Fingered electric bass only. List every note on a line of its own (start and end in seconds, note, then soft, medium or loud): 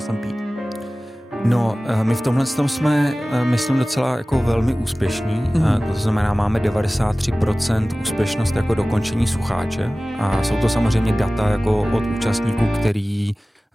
4.32 5.41 F1 medium
5.45 6.16 F1 medium
6.20 6.91 F1 medium
6.94 7.29 F1 medium
7.32 8.41 F1 medium
8.44 9.15 F1 medium
9.20 10.28 F1 medium
10.32 10.84 A#1 loud
10.88 11.41 A#1 medium
11.45 12.53 G1 medium
12.58 12.88 A1 medium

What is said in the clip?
jsem pít. No, eh, my v tomhle tom jsme, eh, myslím, docela jako velmi úspěšní. Mm-hmm. To znamená, máme 93% úspěšnost jako dokončení sucháče a jsou to samozřejmě data jako od účastníků, který